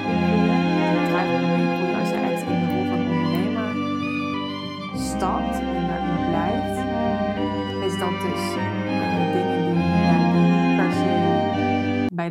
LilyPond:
<<
  \new Staff \with { instrumentName = "Violin" } { \time 4/4 \key g \phrygian \tempo 4 = 99 aes''1 | g''4 b''16 c'''8 d'''8. ees'''16 d'''16 b''16 c'''8 d'''16 | g''1 | b''2 bes''8 aes''8 g''4 |
aes''4 aes''4 g''4 g''4 | }
  \new Staff \with { instrumentName = "Violin" } { \time 4/4 \key g \phrygian c''1 | d''2.~ d''8 r8 | c''2 ees''4 ees''4 | b'8 b'8 d''4 c''4 bes'4 |
c''4 c''4 ees''4 d''4 | }
  \new Staff \with { instrumentName = "Viola" } { \time 4/4 \key g \phrygian f'1 | d'2.~ d'8 r8 | ees'4 f'4 g'2~ | g'4 g'8 f'8 ees'4 ees'4 |
f'4 f'4 g'4 g'4 | }
  \new Staff \with { instrumentName = "Cello" } { \time 4/4 \key g \phrygian \tuplet 3/2 { aes4 c'8 } ees'8 d'8 c'8 bes8 aes8 c'8 | b2. r4 | r16 aes16 bes8 c'8. d'16 c'16 aes16 bes8 c'16 bes16 aes8 | g1 |
r16 aes16 bes8 c'8. d'16 c'16 aes16 bes8 b8 b8 | }
  \new Staff \with { instrumentName = "Grand piano" } { \time 4/4 \key g \phrygian f,8 c'8 aes'4 c8 c'8 aes'8 c'8 | g,8 g8 g'8 g8 d8 g8 g'8 g8 | c,8 g8 g'8 g8 g,8 g8 g'8 g8 | g,8 b8 g'8 b8 aes,8 c'8 c''8 c'8 |
f,8 c'8 aes'8 c'8 g,8 <ees' g'>8 g,8 <d' g'>8 | }
>>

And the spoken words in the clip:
kon groeien. Want het bedrijf kan alleen groeien als je echt in de rol van ondernemer stapt en daarin blijft. Is dat dus uh, dingen die, ja, die niet per se bij